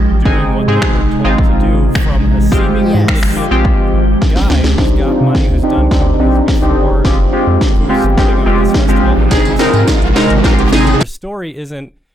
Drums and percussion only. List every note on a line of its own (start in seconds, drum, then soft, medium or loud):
0.25 kick loud
0.82 finger snap loud
0.82 kick loud
1.38 kick loud
1.95 finger snap loud
1.95 kick loud
2.52 kick loud
3.08 finger snap loud
3.08 kick loud
3.23 finger snap medium
3.65 kick loud
4.22 kick loud
4.22 snare medium
4.36 snare medium
4.50 snare medium
4.64 snare medium
4.78 kick loud
4.78 snare medium
5.35 kick loud
5.35 snare medium
5.91 kick loud
5.91 snare medium
6.48 kick loud
6.48 snare medium
7.05 kick loud
7.05 snare medium
7.61 kick loud
7.61 snare medium
8.18 kick loud
8.18 snare medium
8.74 kick loud
8.74 snare medium
9.31 kick loud
9.31 snare medium
9.31 closed hi-hat medium
9.31 tambourine medium
9.45 closed hi-hat medium
9.45 tambourine soft
9.59 snare medium
9.59 open hi-hat medium
9.59 tambourine soft
9.74 closed hi-hat soft
9.74 tambourine soft
9.88 kick loud
9.88 snare medium
9.88 closed hi-hat medium
9.88 tambourine medium
10.02 closed hi-hat medium
10.16 snare medium
10.16 open hi-hat medium
10.16 tambourine soft
10.30 closed hi-hat medium
10.44 kick loud
10.44 snare medium
10.44 closed hi-hat medium
10.44 tambourine medium
10.59 closed hi-hat medium
10.73 snare medium
10.73 open hi-hat medium
10.73 tambourine soft
10.87 closed hi-hat medium
10.87 tambourine soft